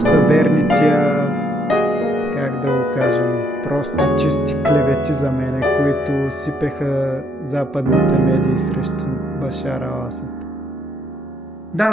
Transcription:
0, 0, Header, 1, 2, 480
1, 0, Start_track
1, 0, Key_signature, -6, "minor"
1, 0, Tempo, 985222
1, 15, Time_signature, 4, 2, 24, 8
1, 5744, End_track
2, 0, Start_track
2, 0, Title_t, "Grand piano"
2, 0, Program_c, 0, 0
2, 0, Control_c, 0, 64, 127
2, 0, Note_on_c, 0, 46, 56
2, 15, Note_on_c, 0, 56, 51
2, 22, Control_c, 0, 64, 0
2, 25, Note_on_c, 0, 74, 80
2, 26, Note_on_c, 0, 59, 52
2, 34, Note_on_c, 0, 68, 60
2, 36, Note_on_c, 0, 65, 56
2, 42, Note_on_c, 0, 50, 51
2, 55, Note_on_c, 0, 54, 56
2, 114, Control_c, 0, 64, 127
2, 341, Note_on_c, 0, 77, 93
2, 342, Note_off_c, 0, 68, 0
2, 342, Note_off_c, 0, 74, 0
2, 349, Note_on_c, 0, 68, 59
2, 349, Note_on_c, 0, 74, 65
2, 827, Note_off_c, 0, 68, 0
2, 828, Note_on_c, 0, 75, 86
2, 832, Note_off_c, 0, 77, 0
2, 834, Note_on_c, 0, 66, 60
2, 834, Note_on_c, 0, 68, 63
2, 966, Note_off_c, 0, 65, 0
2, 980, Note_on_c, 0, 58, 39
2, 985, Note_off_c, 0, 68, 0
2, 991, Note_on_c, 0, 77, 34
2, 993, Note_on_c, 0, 68, 43
2, 1283, Note_off_c, 0, 74, 0
2, 1299, Note_on_c, 0, 71, 69
2, 1316, Note_off_c, 0, 75, 0
2, 1447, Note_off_c, 0, 71, 0
2, 1466, Note_on_c, 0, 74, 71
2, 1469, Note_off_c, 0, 68, 0
2, 1475, Note_on_c, 0, 65, 50
2, 1477, Note_on_c, 0, 68, 52
2, 1765, Note_off_c, 0, 66, 0
2, 1841, Note_off_c, 0, 74, 0
2, 1917, Note_on_c, 0, 40, 43
2, 1925, Note_off_c, 0, 65, 0
2, 1927, Note_off_c, 0, 46, 0
2, 1927, Note_off_c, 0, 50, 0
2, 1927, Note_off_c, 0, 68, 0
2, 1935, Note_off_c, 0, 56, 0
2, 1935, Note_on_c, 0, 50, 39
2, 1938, Note_off_c, 0, 58, 0
2, 1941, Note_off_c, 0, 59, 0
2, 1941, Control_c, 0, 64, 0
2, 1941, Note_on_c, 0, 73, 80
2, 1943, Note_off_c, 0, 77, 0
2, 1948, Note_on_c, 0, 66, 60
2, 1951, Note_on_c, 0, 68, 52
2, 1953, Note_on_c, 0, 56, 37
2, 1955, Note_off_c, 0, 54, 0
2, 1962, Note_off_c, 0, 66, 0
2, 1969, Note_on_c, 0, 66, 49
2, 2035, Control_c, 0, 64, 127
2, 2265, Note_on_c, 0, 76, 74
2, 2267, Note_off_c, 0, 73, 0
2, 2269, Note_off_c, 0, 68, 0
2, 2272, Note_on_c, 0, 71, 54
2, 2276, Note_on_c, 0, 68, 52
2, 2738, Note_on_c, 0, 74, 82
2, 2741, Note_off_c, 0, 66, 0
2, 2741, Note_off_c, 0, 68, 0
2, 2748, Note_on_c, 0, 68, 52
2, 2749, Note_on_c, 0, 66, 51
2, 2754, Note_off_c, 0, 76, 0
2, 3204, Note_off_c, 0, 71, 0
2, 3676, Note_off_c, 0, 74, 0
2, 3681, Note_off_c, 0, 68, 0
2, 3682, Note_off_c, 0, 66, 0
2, 3827, Note_on_c, 0, 39, 57
2, 3841, Note_on_c, 0, 51, 55
2, 3845, Note_off_c, 0, 40, 0
2, 3851, Note_on_c, 0, 54, 53
2, 3854, Note_off_c, 0, 50, 0
2, 3855, Note_off_c, 0, 56, 0
2, 3860, Note_on_c, 0, 75, 63
2, 3861, Control_c, 0, 64, 0
2, 3862, Note_on_c, 0, 56, 51
2, 3872, Note_on_c, 0, 61, 53
2, 3887, Note_on_c, 0, 65, 59
2, 3936, Control_c, 0, 64, 127
2, 5744, Note_off_c, 0, 39, 0
2, 5744, Note_off_c, 0, 51, 0
2, 5744, Note_off_c, 0, 54, 0
2, 5744, Note_off_c, 0, 56, 0
2, 5744, Note_off_c, 0, 61, 0
2, 5744, Note_off_c, 0, 65, 0
2, 5744, Note_off_c, 0, 75, 0
2, 5744, End_track
0, 0, End_of_file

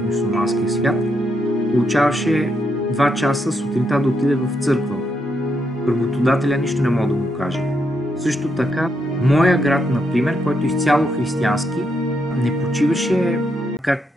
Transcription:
0, 0, Header, 1, 3, 480
1, 0, Start_track
1, 0, Tempo, 500000
1, 13219, End_track
2, 0, Start_track
2, 0, Title_t, "Tine electric piano"
2, 0, Program_c, 0, 4
2, 0, Control_c, 0, 64, 127
2, 321, Note_on_c, 0, 65, 44
2, 2203, Control_c, 0, 64, 0
2, 2664, Note_off_c, 0, 65, 0
2, 6450, Control_c, 0, 64, 127
2, 7245, Note_on_c, 0, 63, 60
2, 10257, Control_c, 0, 64, 0
2, 10444, Control_c, 0, 64, 127
2, 10516, Note_off_c, 0, 63, 0
2, 13219, End_track
3, 0, Start_track
3, 0, Title_t, "Ambient pad"
3, 0, Program_c, 1, 92
3, 0, Note_on_c, 1, 47, 67
3, 0, Note_on_c, 1, 56, 59
3, 0, Note_on_c, 1, 58, 68
3, 0, Note_on_c, 1, 63, 60
3, 0, Note_on_c, 1, 68, 61
3, 2184, Note_off_c, 1, 58, 0
3, 2190, Note_on_c, 1, 49, 61
3, 2198, Note_off_c, 1, 47, 0
3, 2465, Note_on_c, 1, 59, 80
3, 3829, Note_off_c, 1, 63, 0
3, 4044, Note_on_c, 1, 65, 79
3, 6246, Note_off_c, 1, 56, 0
3, 6257, Note_off_c, 1, 59, 0
3, 6922, Note_on_c, 1, 63, 71
3, 7303, Note_on_c, 1, 54, 69
3, 7843, Note_off_c, 1, 68, 0
3, 7861, Note_off_c, 1, 65, 0
3, 8052, Note_on_c, 1, 58, 72
3, 8054, Note_on_c, 1, 70, 82
3, 10252, Note_off_c, 1, 54, 0
3, 11145, Note_on_c, 1, 56, 86
3, 11840, Note_off_c, 1, 63, 0
3, 12029, Note_on_c, 1, 65, 77
3, 13219, Note_off_c, 1, 49, 0
3, 13219, Note_off_c, 1, 56, 0
3, 13219, Note_off_c, 1, 58, 0
3, 13219, Note_off_c, 1, 65, 0
3, 13219, Note_off_c, 1, 70, 0
3, 13219, End_track
0, 0, End_of_file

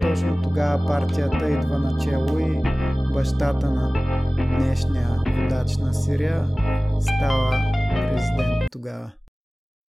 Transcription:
0, 0, Header, 1, 5, 480
1, 0, Start_track
1, 0, Tempo, 876168
1, 11, Time_signature, 12, 3, 24, 8
1, 4753, End_track
2, 0, Start_track
2, 0, Title_t, "Electric slide guitar"
2, 0, Program_c, 0, 29
2, 0, Note_on_c, 0, 69, 87
2, 234, Note_off_c, 0, 69, 0
2, 3879, Note_on_c, 0, 79, 95
2, 3983, Note_off_c, 0, 79, 0
2, 3999, Note_on_c, 0, 84, 78
2, 4103, Note_off_c, 0, 84, 0
2, 4120, Note_on_c, 0, 79, 88
2, 4223, Note_off_c, 0, 79, 0
2, 4238, Note_on_c, 0, 77, 77
2, 4342, Note_off_c, 0, 77, 0
2, 4360, Note_on_c, 0, 75, 83
2, 4463, Note_off_c, 0, 75, 0
2, 4476, Note_on_c, 0, 77, 81
2, 4581, Note_off_c, 0, 77, 0
2, 4596, Note_on_c, 0, 75, 89
2, 4701, Note_off_c, 0, 75, 0
2, 4717, Note_on_c, 0, 72, 81
2, 4753, Note_off_c, 0, 72, 0
2, 4753, End_track
3, 0, Start_track
3, 0, Title_t, "Clean electric guitar"
3, 0, Program_c, 1, 27
3, 5, Note_on_c, 1, 53, 79
3, 6, Note_on_c, 1, 60, 84
3, 13, Note_on_c, 1, 63, 92
3, 13, Note_on_c, 1, 69, 85
3, 152, Note_off_c, 1, 53, 0
3, 152, Note_off_c, 1, 60, 0
3, 156, Note_off_c, 1, 63, 0
3, 156, Note_off_c, 1, 69, 0
3, 723, Note_on_c, 1, 69, 51
3, 733, Note_on_c, 1, 63, 51
3, 736, Note_on_c, 1, 60, 42
3, 871, Note_off_c, 1, 69, 0
3, 876, Note_off_c, 1, 63, 0
3, 878, Note_off_c, 1, 60, 0
3, 1451, Note_on_c, 1, 53, 84
3, 1456, Note_on_c, 1, 60, 92
3, 1457, Note_on_c, 1, 63, 86
3, 1461, Note_on_c, 1, 69, 90
3, 1595, Note_off_c, 1, 53, 0
3, 1598, Note_off_c, 1, 60, 0
3, 1598, Note_off_c, 1, 63, 0
3, 1600, Note_off_c, 1, 69, 0
3, 2164, Note_on_c, 1, 69, 57
3, 2172, Note_on_c, 1, 63, 57
3, 2175, Note_on_c, 1, 60, 47
3, 2312, Note_off_c, 1, 69, 0
3, 2316, Note_off_c, 1, 63, 0
3, 2317, Note_off_c, 1, 60, 0
3, 2399, Note_on_c, 1, 53, 62
3, 2407, Note_on_c, 1, 60, 67
3, 2411, Note_on_c, 1, 63, 67
3, 2415, Note_on_c, 1, 69, 69
3, 2549, Note_off_c, 1, 53, 0
3, 2553, Note_off_c, 1, 60, 0
3, 2555, Note_off_c, 1, 63, 0
3, 2557, Note_off_c, 1, 69, 0
3, 2880, Note_on_c, 1, 54, 79
3, 2882, Note_on_c, 1, 60, 83
3, 2887, Note_on_c, 1, 63, 96
3, 2889, Note_on_c, 1, 69, 92
3, 3030, Note_off_c, 1, 54, 0
3, 3031, Note_off_c, 1, 60, 0
3, 3033, Note_off_c, 1, 63, 0
3, 3035, Note_off_c, 1, 69, 0
3, 3601, Note_on_c, 1, 69, 54
3, 3609, Note_on_c, 1, 63, 49
3, 3615, Note_on_c, 1, 60, 46
3, 3750, Note_off_c, 1, 69, 0
3, 3755, Note_off_c, 1, 63, 0
3, 3758, Note_off_c, 1, 60, 0
3, 4319, Note_on_c, 1, 54, 71
3, 4325, Note_on_c, 1, 60, 79
3, 4328, Note_on_c, 1, 63, 79
3, 4329, Note_on_c, 1, 69, 80
3, 4470, Note_off_c, 1, 54, 0
3, 4473, Note_off_c, 1, 60, 0
3, 4474, Note_off_c, 1, 63, 0
3, 4475, Note_off_c, 1, 69, 0
3, 4753, End_track
4, 0, Start_track
4, 0, Title_t, "Tonewheel organ"
4, 0, Program_c, 2, 16
4, 7, Note_on_c, 2, 57, 63
4, 7, Note_on_c, 2, 67, 64
4, 9, Note_on_c, 2, 63, 65
4, 13, Note_on_c, 2, 60, 61
4, 2868, Note_off_c, 2, 57, 0
4, 2868, Note_off_c, 2, 67, 0
4, 2869, Note_off_c, 2, 63, 0
4, 2871, Note_off_c, 2, 60, 0
4, 2879, Note_on_c, 2, 63, 66
4, 2881, Note_on_c, 2, 56, 63
4, 2881, Note_on_c, 2, 60, 65
4, 2882, Note_on_c, 2, 57, 69
4, 4753, Note_off_c, 2, 56, 0
4, 4753, Note_off_c, 2, 57, 0
4, 4753, Note_off_c, 2, 60, 0
4, 4753, Note_off_c, 2, 63, 0
4, 4753, End_track
5, 0, Start_track
5, 0, Title_t, "Fingered electric bass"
5, 0, Program_c, 3, 33
5, 11, Note_on_c, 3, 41, 77
5, 709, Note_off_c, 3, 41, 0
5, 729, Note_on_c, 3, 39, 92
5, 1428, Note_off_c, 3, 39, 0
5, 1444, Note_on_c, 3, 36, 78
5, 2146, Note_off_c, 3, 36, 0
5, 2165, Note_on_c, 3, 29, 86
5, 2867, Note_off_c, 3, 29, 0
5, 2890, Note_on_c, 3, 30, 82
5, 3590, Note_off_c, 3, 30, 0
5, 3608, Note_on_c, 3, 32, 88
5, 4309, Note_off_c, 3, 32, 0
5, 4336, Note_on_c, 3, 33, 80
5, 4753, Note_off_c, 3, 33, 0
5, 4753, End_track
0, 0, End_of_file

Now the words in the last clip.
точно тогава партията идва начело и бащата на днешния водач на Сирия става президент тогава.